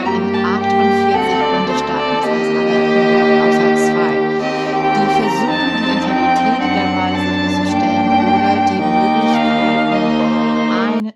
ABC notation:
X:1
M:4/4
L:1/8
Q:1/4=110
K:Eblyd
V:1 name="Violin"
b a g2 ^f d c d | e6- e z | e g2 b a2 g2 | ^f2 a2 g4 |
g2 f2 e c2 B |]
V:2 name="Violin"
G2 G2 A2 A2 | G8 | G4 E4 | D8 |
E4 E4 |]
V:3 name="Viola"
B,2 B,2 C2 C2 | B,8 | C8- | C4 B,4 |
B,4 B,4 |]
V:4 name="Cello" clef=bass
G,,4 D,,4 | E,,8 | E,,4 F,,4 | ^F,,4 G,,4 |
E,,8 |]